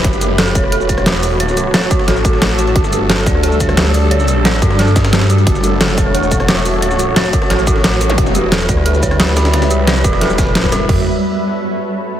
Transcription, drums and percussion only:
0.04 kick, closed hi-hat
0.13 snare, shaker
0.21 closed hi-hat, shaker
0.38 snare, closed hi-hat
0.47 shaker
0.55 kick, closed hi-hat, shaker
0.64 cross-stick
0.72 closed hi-hat
0.81 shaker
0.89 kick, closed hi-hat, shaker
0.98 cross-stick, closed hi-hat
1.06 snare, closed hi-hat
1.15 closed hi-hat
1.23 closed hi-hat, open hi-hat, shaker
1.40 closed hi-hat
1.49 snare, shaker
1.57 closed hi-hat, shaker
1.74 snare, closed hi-hat
1.82 shaker
1.91 kick, closed hi-hat, shaker
1.99 cross-stick, snare
2.08 snare, closed hi-hat
2.16 shaker
2.25 kick, closed hi-hat, shaker
2.33 snare
2.42 snare, closed hi-hat
2.59 closed hi-hat, shaker
2.67 closed hi-hat
2.76 kick, closed hi-hat
2.84 snare, shaker
2.93 closed hi-hat, shaker
3.10 snare, closed hi-hat
3.18 shaker
3.26 kick, closed hi-hat, shaker
3.35 cross-stick
3.43 closed hi-hat
3.52 shaker
3.60 kick, closed hi-hat, shaker
3.69 cross-stick, closed hi-hat
3.77 snare, closed hi-hat
3.86 closed hi-hat
3.94 closed hi-hat, open hi-hat, shaker
4.11 closed hi-hat
4.20 snare, shaker
4.28 closed hi-hat, shaker
4.45 snare, closed hi-hat
4.54 shaker
4.62 kick, closed hi-hat, shaker
4.70 cross-stick, snare
4.79 snare, closed hi-hat
4.87 shaker
4.96 kick, snare, closed hi-hat, shaker
5.04 snare, closed hi-hat
5.13 snare, closed hi-hat
5.21 snare, closed hi-hat
5.30 closed hi-hat, shaker
5.38 closed hi-hat
5.47 kick, closed hi-hat
5.55 snare, shaker
5.64 closed hi-hat, shaker
5.81 snare, closed hi-hat
5.89 shaker
5.98 kick, closed hi-hat, shaker
6.06 cross-stick
6.15 closed hi-hat
6.23 shaker
6.31 kick, closed hi-hat, shaker
6.40 cross-stick, closed hi-hat
6.48 snare, closed hi-hat
6.57 closed hi-hat
6.65 closed hi-hat, open hi-hat, shaker
6.82 closed hi-hat
6.91 snare, shaker
6.99 closed hi-hat, shaker
7.16 snare, closed hi-hat
7.25 shaker
7.33 kick, closed hi-hat, shaker
7.42 cross-stick, snare
7.50 snare, closed hi-hat
7.59 shaker
7.67 kick, closed hi-hat, shaker
7.76 snare
7.84 snare, closed hi-hat
8.01 closed hi-hat, shaker
8.09 closed hi-hat
8.18 kick, closed hi-hat
8.26 snare, shaker
8.35 closed hi-hat, shaker
8.52 snare, closed hi-hat
8.60 shaker
8.69 kick, closed hi-hat, shaker
8.77 cross-stick
8.86 closed hi-hat
8.94 shaker
9.03 kick, closed hi-hat, shaker
9.11 cross-stick, closed hi-hat
9.20 snare, closed hi-hat
9.28 closed hi-hat
9.37 snare, closed hi-hat, shaker
9.45 snare, closed hi-hat
9.54 snare, closed hi-hat
9.62 snare, closed hi-hat, shaker
9.70 closed hi-hat, shaker
9.87 snare, closed hi-hat
9.96 shaker
10.04 kick, closed hi-hat, shaker
10.13 cross-stick, snare
10.21 snare, closed hi-hat
10.30 shaker
10.38 kick, snare, closed hi-hat, shaker
10.47 snare
10.55 snare, closed hi-hat
10.64 kick, shaker
10.72 cross-stick, snare, closed hi-hat, shaker
10.89 kick, floor tom, crash

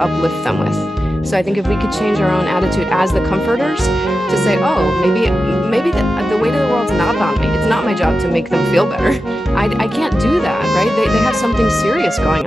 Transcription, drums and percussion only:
0.00 snare
0.14 snare
0.27 snare
0.38 snare
0.50 snare
0.76 snare
0.87 snare
0.97 kick
1.22 snare
1.45 snare
1.56 snare
1.65 kick
1.92 snare
2.03 snare
2.12 snare
2.26 snare
2.40 snare
2.61 kick, snare
2.87 snare
2.98 snare
3.10 kick
3.34 snare
3.46 snare
3.58 snare
3.79 kick
4.07 snare
4.18 snare
4.30 snare
4.43 snare
4.55 snare
4.77 kick, snare
5.03 snare
5.14 snare
5.25 kick
5.51 snare
5.62 snare
5.72 snare
5.93 kick
6.20 snare
6.31 snare
6.42 snare
6.56 snare
6.68 snare
6.89 kick, snare
7.15 snare
7.26 snare
7.36 kick
7.61 snare
7.71 snare
7.83 snare
8.03 kick
8.18 snare
8.30 snare
8.53 snare
8.65 snare
8.78 snare
8.89 snare
8.99 kick, snare
9.13 snare
9.26 snare
9.36 snare
9.46 kick
9.58 snare
9.70 snare
9.92 snare
10.12 kick
10.38 snare
10.49 snare
10.59 snare
10.72 snare
10.83 snare
11.06 kick, snare
11.32 snare
11.43 snare
11.52 kick
11.76 snare
11.88 snare
11.98 snare
12.18 kick

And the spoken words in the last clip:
uplift them with. So i think if we could change our own attitude as the comforters to say oh maybe maybe the, the weight of the world's not on me. It's not my job to make them feel better. I, I can't do that right? They, they have something serious going